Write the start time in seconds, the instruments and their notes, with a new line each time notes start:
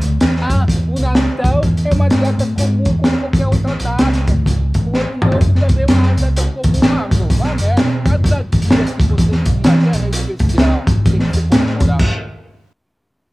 0.01 fingered electric bass D2, closed hi-hat
0.21 fingered electric bass E2, snare, closed hi-hat
0.36 snare
0.50 fingered electric bass F#2, kick, closed hi-hat
0.68 fingered electric bass E2, kick, closed hi-hat
0.96 fingered electric bass C#2, closed hi-hat
1.15 snare, closed hi-hat
1.44 fingered electric bass C#2, kick, closed hi-hat
1.54 fingered electric bass D#2
1.63 fingered electric bass E2, kick, closed hi-hat
1.77 closed hi-hat
1.91 fingered electric bass F#2, kick, closed hi-hat
2.10 fingered electric bass G#2, snare, closed hi-hat
2.25 closed hi-hat
2.38 fingered electric bass A2, closed hi-hat
2.57 fingered electric bass G#2, closed hi-hat
2.85 fingered electric bass E2, kick, closed hi-hat
3.04 snare, closed hi-hat
3.33 fingered electric bass E2, kick, closed hi-hat
3.42 fingered electric bass G#1
3.52 fingered electric bass A1, kick, closed hi-hat
3.66 snare
3.80 fingered electric bass B1, closed hi-hat
3.99 fingered electric bass C#2, snare, closed hi-hat
4.13 snare, closed hi-hat
4.27 fingered electric bass D2, kick, closed hi-hat
4.46 fingered electric bass C#2, kick, closed hi-hat
4.74 fingered electric bass A1, kick, closed hi-hat
4.94 snare
5.22 fingered electric bass A1, mid tom
5.31 fingered electric bass F1, floor tom
5.41 fingered electric bass F#1, kick, closed hi-hat
5.55 snare
5.69 fingered electric bass C#2, kick, closed hi-hat
5.88 fingered electric bass F#2, snare, closed hi-hat
6.03 snare
6.17 fingered electric bass C#2, closed hi-hat
6.36 closed hi-hat
6.64 fingered electric bass E2, kick, closed hi-hat
6.73 fingered electric bass C#2, closed hi-hat
6.82 fingered electric bass A1, snare, closed hi-hat
7.11 fingered electric bass A1, kick, closed hi-hat
7.21 fingered electric bass A#1
7.30 fingered electric bass B1, kick, closed hi-hat
7.44 snare
7.58 fingered electric bass F#1, closed hi-hat
7.77 fingered electric bass B2, snare, closed hi-hat
8.06 fingered electric bass F#1, kick, closed hi-hat
8.24 kick, closed hi-hat
8.52 fingered electric bass A1, kick, closed hi-hat
8.62 fingered electric bass F#1, closed hi-hat
8.71 fingered electric bass A1, snare, closed hi-hat
8.87 closed hi-hat
9.00 fingered electric bass D2, kick, closed hi-hat
9.09 fingered electric bass D#2
9.18 fingered electric bass E2, kick, closed hi-hat
9.32 snare
9.45 fingered electric bass B1, kick, closed hi-hat
9.64 fingered electric bass E3, snare, closed hi-hat
9.79 snare
9.93 fingered electric bass B1, closed hi-hat
10.13 closed hi-hat
10.39 fingered electric bass D2, kick, closed hi-hat
10.49 fingered electric bass B1, closed hi-hat
10.58 fingered electric bass C#2, snare, closed hi-hat
10.87 fingered electric bass G1, kick, closed hi-hat
10.96 fingered electric bass G#1
11.06 fingered electric bass A1, kick, closed hi-hat
11.19 snare
11.33 fingered electric bass E2, closed hi-hat
11.52 fingered electric bass A2, snare, closed hi-hat
11.66 snare
11.80 fingered electric bass E2, kick, closed hi-hat
11.99 kick, crash